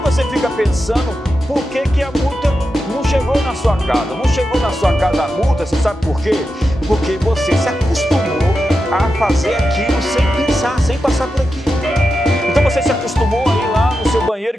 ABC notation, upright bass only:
X:1
M:4/4
L:1/8
Q:1/4=202
K:Dmix
V:1 name="Upright bass" clef=bass
D,,3 z A,,,3 z | D,,3 z C,, z B,,, z | A,,,3 z E,,,3 z | A,,,3 z B,,, z A,,, z |
G,,,3 z B,,, z C,, z | D,,3 z A,,,3 z | D,, z F,, z A,, z F,, z | G,, z =F,, z D,, z B,,, z |
D,, z C,, z A,,, z G,,, z | A,,, z B,,, z C,, z D,, z | G,, z =F,, z G,, z A,, z | B,, z G,, z =F,, z3 |]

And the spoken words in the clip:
você fica pensando por que, que a multa não chegou na sua casa. Não chegou na sua casa a multa, você sabe por quê? Porque você se acostumou a fazer aquilo sem pensar, sem passar por aqui. Então você se acostumou a ir lá no seu banheiro